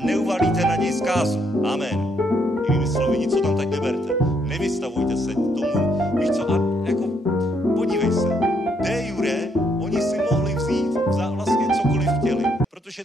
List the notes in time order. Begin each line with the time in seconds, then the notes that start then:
Already playing: G5
0.03 A#3 C4 D4 D#4
0.39 A1 A2 F#5
0.63 G5
0.78 A3 B3 C4 G4
1.01 C5
1.15 G#2 C4
1.53 G#3 C4 D4 F#4
1.91 G2
2.18 A4
2.30 G3 A3 A#3 C4 F4
2.57 A#4
2.68 D2
2.95 C5
3.06 G3 A3 A#3 C4 F4
3.32 G4
3.43 G2
3.72 A4
3.81 G3 B3 F4
4.09 B4
4.20 D2
4.58 G3 B3 F4
4.95 C2 C3
5.35 A#3 C4 D4 D#4 F4
5.62 D5
5.74 G1 G2 D#5
6.00 F5
6.12 A#3 C4 D4 D#4 F4
6.17 D#5
6.28 D5
6.40 A#4
6.48 G2 G3
6.87 A3 A#3 C4 F4 G4
7.25 F#2 A#4
7.53 C#4
7.63 G#3 A#3 E4 F#4
7.69 E4
7.89 G#4
8.02 F2 A3 A4
8.17 C5
8.30 E5
8.39 G3 A3 E4 F4 G5
8.66 F5
8.79 C2 E5
9.17 G3 A3 E4 F4
9.55 A1
9.91 A3 C4 G4
9.96 D#5
10.18 D5
10.31 D2
10.56 A#4
10.68 A#3 C4 D4 F#4
10.95 C5
11.06 G2
11.46 A3 A#3 C4 F4 G4 A5
11.69 G5
11.84 D2 D3
12.07 F5
12.21 A3 A#3 C4 F4 G4
12.44 G5
12.60 D2